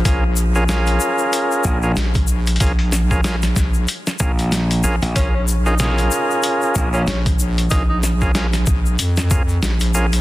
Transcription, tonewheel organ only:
X:1
M:4/4
L:1/16
Q:"Swing 16ths" 1/4=94
K:Bbm
V:1 name="Tonewheel organ"
[DFAB] z2 [DFAB] [DFAB]6- [DFAB] [DFAB] z4 | [DFAB] z2 [DFAB] [DFAB] z4 z [DFAB] z3 [DFAB] z | [DFAB] z2 [DFAB] [DFAB]6- [DFAB] [DFAB] z4 | [DFAB] z2 [DFAB] [DFAB] z4 z [DFAB] z3 [DFAB] z |]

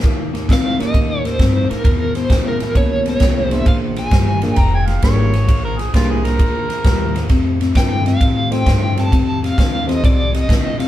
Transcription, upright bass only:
X:1
M:4/4
L:1/8
Q:"Swing" 1/4=132
K:Fdor
V:1 name="Upright bass" clef=bass
E,,2 _D,, z E,,2 G,, z | =E,,2 _E,, z ^C,,2 =C,,2 | B,,,2 G,,,2 F,,,2 A,,,2 | B,,,2 C,,2 D,,2 E,,2 |
F,,2 G,,2 =A,,2 G,,2 | F,,2 E,,2 C,,2 B,,,2 |]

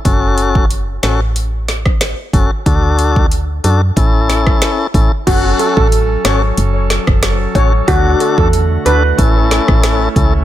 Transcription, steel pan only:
X:1
M:4/4
L:1/16
Q:1/4=92
K:F#m
V:1 name="Steel pan"
z16 | z16 | F z A A2 z c2 z6 c z | F z A A2 z B2 z8 |]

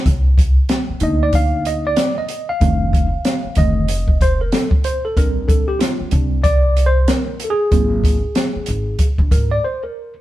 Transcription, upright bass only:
X:1
M:4/4
L:1/16
Q:"Swing 16ths" 1/4=94
K:Cdor
V:1 name="Upright bass" clef=bass
C,,4 z2 D,,6 z4 | F,,,4 z2 F,,,6 z4 | B,,,4 z2 C,,6 z4 | _A,,,4 z2 A,,,2 z B,,, _A,,2 z4 |]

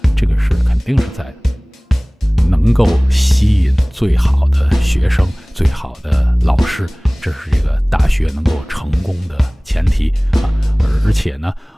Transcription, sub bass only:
X:1
M:4/4
L:1/16
Q:"Swing 16ths" 1/4=64
K:Bbm
V:1 name="Sub bass" clef=bass
A,,,2 B,,, z6 A,,, A,,,2 C,,4 | z B,,, D,,2 B,,,2 z4 B,,,2 z4 | F,,,2 G,,, z6 F,,, F,,,2 A,,,4 |]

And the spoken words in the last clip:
这个是肯定是在的。能够吸引最好的学生、最好的老师，这是这个大学能够成功的前提啊！而而且呢，